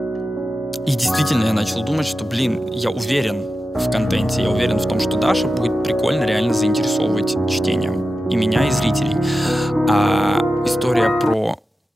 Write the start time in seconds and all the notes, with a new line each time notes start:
Already playing: B1 F#3 C#4 B4
0.37 C#4
1.05 F#2 F#5 C#6
1.11 D#6 G#6
1.71 C#4
2.41 F#3
3.09 C#4
3.75 B1
4.07 F#2
4.39 F#3
4.70 C#4
4.99 D#4
5.29 B4
5.60 F#4
5.89 C#5
6.19 F#4
6.49 D#4
6.76 C#4
7.06 F#3
7.36 F#2
7.65 F#3
7.95 F#2
8.26 F#3
8.55 C#2
8.85 G#2
9.16 F3
9.46 B3
9.75 D#4
10.04 A#4
10.36 F4
10.65 B4
10.94 F4 F5 B5
11.00 D#6 A#6
11.23 D#4